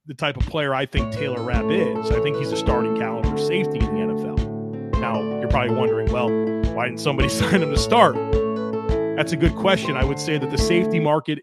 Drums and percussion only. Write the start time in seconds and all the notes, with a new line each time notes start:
0.41 kick
0.97 kick
1.54 kick
2.11 kick
2.67 kick
3.24 kick
3.81 kick
4.37 kick
4.94 kick
5.50 kick
6.07 kick
6.64 kick
7.20 kick
7.77 kick
8.33 kick
8.89 kick
9.46 kick
10.02 kick
10.59 kick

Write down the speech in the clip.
the type of player I think Taylor Rapp is. I think he's a starting caliber safety in the NFL. Now, you're probably wondering, well, why didn't somebody sign him to start? That's a good question. I would say that the safety market